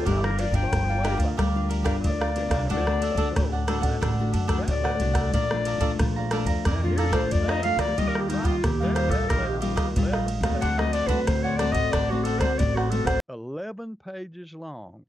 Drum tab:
RD |x-xxx-xxx-xxx-xx|x-xxx-xxx-xxx-xx|x-xxx-xxx-xxx-xx|x-xxx-xxx-xxx-xx|
SD |-r--r-r-r--r-r-r|-r--r-r-r--r-r-r|-r--r-r-r--r-r-r|-r--r-r-r--r-r-r|
BD |o--oo--oo--oo--o|o--oo--oo--oo--o|o--oo--oo--oo--o|o--oo--oo--oo--o|

RD |x-xxx-xxx-xxx-xx|
SD |-r--r-r-r--r-r-r|
BD |o--oo--oo--oo--o|